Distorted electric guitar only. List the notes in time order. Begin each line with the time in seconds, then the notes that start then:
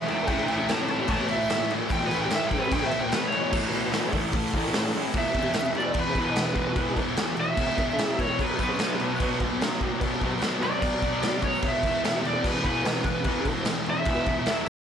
Already playing: E2 B2
0.07 E3
0.12 B2
0.28 A2 E3
0.33 A3
0.48 A3
0.53 E3
0.68 A2 E3
0.73 A3
1.08 A2 E3
1.13 A3
1.29 A3
1.33 E3
1.50 A2 E3
1.55 A3
1.70 A3
1.74 E3
1.90 A2 E3
1.95 A3
2.11 A3
2.15 E3
2.30 A2 E3
2.34 A3
2.71 A2 E3
2.75 A3
2.91 A3
2.96 E3
3.10 A2 E3
3.15 A3
3.31 A3
3.35 E3
3.52 A2 E3 A3
3.73 A2 E3 A3
3.92 A2 E3 A3
4.13 A2 E3 A3
4.33 A2 E3 A3
4.55 A2 E3 A3
4.75 A2 E3 A3
4.96 A2 E3 A3
5.16 E2 B2 E3
5.36 E2 B2 E3
5.56 E2 B2 E3
5.76 E2 B2 E3
5.96 E2 B2 E3
6.16 E2 B2 E3
6.37 E2 B2 E3
6.55 E2 B2 E3
6.77 E2 B2 E3
6.97 E2 B2 E3
7.17 E2 B2 E3
7.36 E2 B2 E3
7.56 E2 B2 E3
7.77 E2 B2 E3
7.97 E2 B2 E3
8.18 E2 B2 E3
8.40 B2 F#3 B3
8.61 B2 F#3 B3
8.81 B2 F#3 B3
9.01 B2 F#3 B3
9.22 B2 F#3 B3
9.40 B2 F#3 B3
9.62 B2 F#3 B3
9.82 B2 F#3 B3
10.02 B2 F#3 B3
10.22 B2 F#3 B3
10.41 B2 F#3 B3
10.63 B2 F#3 B3
10.83 B2 F#3 B3
11.03 B2 F#3 B3
11.24 B2 F#3 B3
11.44 B2 F#3 B3
11.64 E2 B2 E3
11.84 E2 B2 E3
12.04 E2 B2 E3
12.24 E2 B2 E3
12.44 E2 B2 E3
12.64 E2 B2 E3
12.84 E2 B2 E3
13.06 E2 B2 E3
13.26 E2 B2 E3
13.47 E2 B2 E3
13.67 E2 B2 E3
13.86 E2 B2 E3
14.07 E2 B2 E3
14.27 E2 B2 E3
14.48 E2 B2 E3